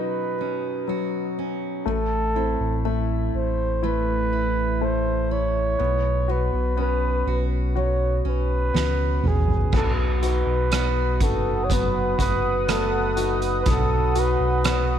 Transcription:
Already playing: B2 F#3 B3 C#4 D#4 F#4 B4
0.41 C#4
0.88 F#3 F#4
1.39 C#4
1.86 A1 A2 A3 A4
2.36 C4 E4
2.60 A1
2.85 A3 E4
3.34 A1 C5
3.82 A3 E4 B4
4.33 E4
4.81 A3 C5
5.31 E4 C#5
5.79 B1 B2 B3
6.28 B3 F#4 B4
6.53 B1
6.77 B3 C#4
6.81 B4
7.26 B1 F#4
7.76 F#3 F#4 C#5
8.25 B1 C#4
8.29 B4
8.74 C#2 B3 F#4, snare
9.22 A1 C#4, mid tom
9.28 G#4
9.48 floor tom
9.72 B1 B2 B3 F#4 B4 F#5 D#6, kick, crash
9.77 A4
10.22 D#4 F#4 B4, closed hi-hat
10.46 B1
10.71 B3 F#4, cross-stick, closed hi-hat
11.20 F#1 D#4 F#4 A4, kick, closed hi-hat
11.64 C#5
11.69 F#3 B3 B4, kick, closed hi-hat
12.18 F#1 F#4 B4, kick, closed hi-hat
12.67 A3 B3 A4, cross-stick, closed hi-hat
13.16 D#4 F#4, closed hi-hat
13.42 closed hi-hat
13.61 B4
13.66 B1 B2 F#3 F#4, kick, closed hi-hat
13.70 A4
14.15 D#4 F#4, closed hi-hat
14.19 B4
14.40 B1
14.64 B3 F#4, cross-stick, closed hi-hat

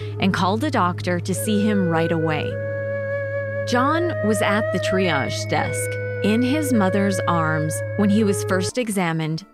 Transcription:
Already playing: G#2 G#4
1.35 C#5
1.45 B4
2.51 C#5
3.91 D#5
5.04 C#7
5.58 C#5
5.65 B4
6.73 C#5
8.19 G#4

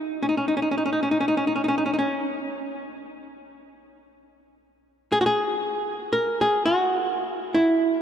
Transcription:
Already playing: D#4
0.22 C#4
0.29 D#4
0.37 C#4
0.48 D#4
0.57 C#4
0.62 D#4
0.71 C#4
0.78 D#4
0.86 C#4
0.93 D#4
1.03 C#4
1.11 D#4
1.21 C#4
1.28 D#4
1.37 C#4
1.47 D#4
1.56 C#4
1.64 D#4
1.68 C#4
1.78 D#4
1.86 C#4
1.94 D#4
1.99 C#4
5.12 G#4
5.21 F#4
5.26 G#4
6.13 A#4
6.41 G#4
6.66 F#4
7.54 E4

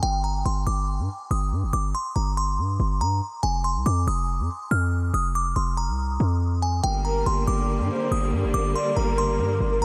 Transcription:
0.03 G1 G5
0.24 A#5
0.46 G1 C6
0.67 G1 D6
1.00 G2
1.31 G1 D#6
1.52 G2
1.63 G1
1.73 G1 D6
1.95 C6
2.16 G1 A#5
2.37 C6
2.58 G2
2.80 G1
3.01 G2 A#5
3.43 F1 G#5
3.64 C6
3.76 C2
3.86 F2 D6
4.07 F1 D#6
4.40 F2
4.71 F2 F6
5.14 F1 D#6
5.35 D6
5.56 F1 C6
5.77 A#5
5.89 C2
6.20 F2
6.62 G#5
6.84 G1 D3 G3 A#3 G5
7.05 A#4 A#5
7.26 G1 C6
7.47 G1 D6
7.80 G2
7.91 C5
8.12 G1 D#6
8.33 G2
8.44 G1
8.54 G1 D6
8.76 D5 C6
8.97 G1 A#4 A#5
9.18 C6
9.39 G2
9.61 G1

